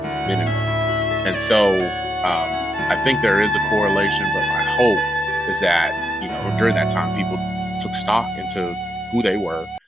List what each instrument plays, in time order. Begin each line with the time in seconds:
Already playing: harp D4 E4 D5
0.04 harp D2, violin F#5
0.25 harp A2
0.46 harp C#4, violin E5
0.67 harp E4
0.88 harp F#4
1.10 harp A4
1.33 harp C#5, violin D5
1.57 harp A4
1.80 harp C#5, violin F#5
2.04 harp F#4
2.29 harp E4
2.53 harp C#4
2.78 harp D2, violin A5
3.03 harp D3
3.29 harp B3
3.54 harp E4
3.82 harp G4
4.09 harp F#5
4.37 harp B4
4.67 harp F#5
4.97 harp B4
5.28 harp G4
5.63 harp E4
5.96 harp B3
6.29 harp D2, violin F#5
6.40 harp A2
6.51 harp F#3
6.61 harp A3
6.71 harp D4
6.81 harp F#4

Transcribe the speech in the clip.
men and women. And so um, I think there is a correlation, but my hope is that, you know, during that time, people took stock into who they were